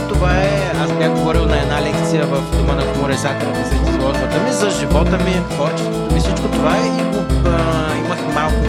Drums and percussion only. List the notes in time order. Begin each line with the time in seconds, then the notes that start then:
0.14 pandeiro, shaker, surdo
0.30 pandeiro, tamborim, shaker, surdo
0.44 pandeiro, tamborim, surdo
0.57 pandeiro, shaker
0.74 pandeiro, shaker, surdo
0.90 pandeiro, tamborim, shaker
1.03 pandeiro, tamborim, shaker
1.18 pandeiro, shaker, surdo
1.34 pandeiro, shaker, surdo
1.50 pandeiro, tamborim, shaker
1.63 pandeiro
1.77 pandeiro, tamborim, shaker, surdo
1.94 pandeiro, tamborim, shaker, surdo
2.09 pandeiro, shaker
2.22 pandeiro, tamborim
2.36 pandeiro, shaker, surdo
2.52 pandeiro, shaker, surdo
2.68 pandeiro, tamborim, shaker, surdo
2.81 pandeiro, tamborim
2.95 pandeiro, shaker
3.12 pandeiro, shaker, surdo
3.28 pandeiro, tamborim, shaker
3.40 pandeiro, tamborim, shaker
3.55 pandeiro, shaker, surdo
3.71 pandeiro, shaker, surdo
3.87 pandeiro, tamborim, shaker
4.00 pandeiro
4.14 pandeiro, tamborim, shaker, surdo
4.32 pandeiro, tamborim, shaker, surdo
4.47 pandeiro, shaker
4.60 pandeiro, tamborim
4.74 pandeiro, shaker, surdo
4.90 pandeiro, shaker, surdo
5.06 pandeiro, tamborim, shaker, surdo
5.20 pandeiro, tamborim, shaker, surdo
5.33 pandeiro, shaker
5.50 pandeiro, shaker, surdo
5.67 pandeiro, tamborim, shaker
5.79 pandeiro, tamborim, shaker
5.93 pandeiro, shaker, surdo
6.10 pandeiro, shaker, surdo
6.25 pandeiro, tamborim, shaker
6.38 pandeiro, shaker
6.53 pandeiro, tamborim, shaker, surdo
6.70 pandeiro, tamborim, shaker, surdo
6.85 pandeiro, shaker
6.99 pandeiro, tamborim, shaker
7.13 pandeiro, shaker, surdo
7.30 pandeiro, shaker, surdo
7.46 pandeiro, tamborim, shaker, surdo
7.59 pandeiro, tamborim
7.72 pandeiro, shaker
7.89 pandeiro, shaker, surdo
8.05 pandeiro, tamborim, shaker
8.18 pandeiro, tamborim
8.32 pandeiro, shaker, surdo
8.49 pandeiro, shaker, surdo